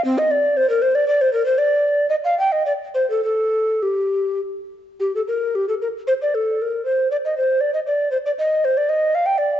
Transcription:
X:1
M:3/4
L:1/16
Q:1/4=116
K:Dphr
V:1 name="Recorder"
C e d2 c B c d d c B c | d4 e f g e d2 c A | A4 G4 z4 | G A B2 G A B2 c d A2 |
B2 c2 d e c2 d e d2 | c d e2 c d e2 f g d2 |]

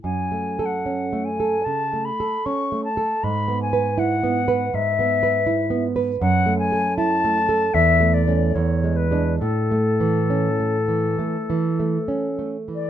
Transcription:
X:1
M:4/4
L:1/16
Q:1/4=75
K:A
V:1 name="Flute"
g3 f3 g2 a2 b2 c'2 a2 | b2 g2 f4 e6 z2 | f2 g2 a4 e2 d2 c2 B2 | A12- A2 z d |]
V:2 name="Nylon-string guitar"
(3F,,2 A,2 A2 (3C2 A,2 A2 (3C,2 A,2 A2 (3C2 A,2 A2 | (3G,,2 B,2 B2 (3E2 B,2 B2 (3G,,2 B,2 B2 (3E2 B,2 B2 | (3F,,2 A,2 A2 (3E2 A,2 A2 (3E,,2 A,2 [A,C]2 (3E,,2 G,2 [G,D]2 | (3A,,2 A,2 E,2 (3C2 A,2 E,2 (3A,2 E,2 A,2 (3C2 A,2 E,2 |]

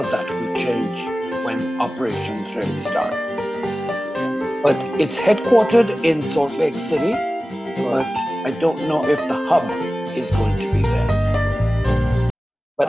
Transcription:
X:1
M:4/4
L:1/16
Q:"Swing 16ths" 1/4=117
K:Gm
V:1 name="Upright piano"
c2 A2 G4 A2 c4 z2 | z6 d e d2 B2 G2 d2 | c2 A2 G2 G2 B2 c4 z2 | z6 =e f2 z4 z g a- |
a z4 z d e c3 B A3 z | z4 B2 e2 d4 c3 z |]
V:2 name="Steel-string acoustic guitar"
[F,CFA] [CFA] [F,CFA]2 [F,CFA] [CFA] [F,CFA] [CFA]2 [CFA] [F,CFA] [CFA] [F,CFA]2 [F,CFA]2 | [G,,D,G,B,DG] [G,B,DG] [G,B,DG]2 [G,,D,G,B,DG] [G,B,DG] [G,B,DG] [G,B,DG]2 [G,B,DG] [G,B,DG] [G,B,DG] [G,,D,G,B,DG]2 [G,B,DG]2 | [C,G,CEG] [CEG] [G,CEG]2 [C,G,CEG] [CEG] [G,CEG] [CEG]2 [CEG] [G,CEG] [CEG] [C,G,CEG]2 [G,B,=EG]2 | [C,G,B,=EG] [B,EG] [G,B,EG]2 [C,G,B,EG] [B,EG] [G,B,EG] [B,EG]2 [B,EG] [G,B,EG] [B,EG] [C,G,B,EG]2 [G,B,EG]2 |
[F,CFA]2 [F,CFA]2 [F,CFA] [CFA] [F,CFA] [CFA]2 [CFA] [F,CFA] [CFA] [F,CFA]2 [F,CFA]2 | [G,,D,G,B,DG]2 [G,B,DG]2 [G,,D,G,B,DG]2 [G,B,DG] [G,B,DG]2 [G,B,DG]3 [G,,D,G,B,DG]2 [G,B,DG] G |]
V:3 name="Fingered electric bass" clef=bass
z16 | z16 | z16 | z16 |
z16 | G,,,2 z G,,, B,,,2 G,,,4 A,,,2 B,,,2 B,,,2 |]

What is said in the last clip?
of that will change when operations really start Yeah. but it's headquartered in Salt Lake City, but I don't know if the hub is going to be there. Yeah. But